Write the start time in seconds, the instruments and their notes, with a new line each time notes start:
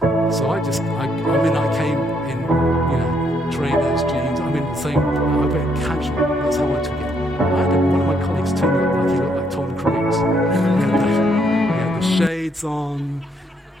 0.01 grand piano A2 E3 E4 A4 C#5, string section A2 E3 C#4 A4
1.25 grand piano E4 A4 B4
1.33 grand piano C#5
2.48 string section E2 B3 G#4, grand piano E2 B2 E4 G#4 B4
3.71 grand piano E4 G#4 D5
4.94 string section D2 D3 F#4, grand piano D2 D3 C#4 F#4 B4
5.01 grand piano D4
6.16 grand piano D4 F#4 D5
7.39 grand piano F#2 C#3 C#4 F#4 A4, string section F#2 C#3 A3
8.61 grand piano C#4 F#4 B4
9.85 grand piano A2 E3 C#4 E4 A4
10.31 grand piano C#4 E4 B4
10.47 cello F#3
10.77 cello G#3
10.92 grand piano C#4 E4 G#4
11.38 cello A3
11.69 cello E3
11.99 cello F#3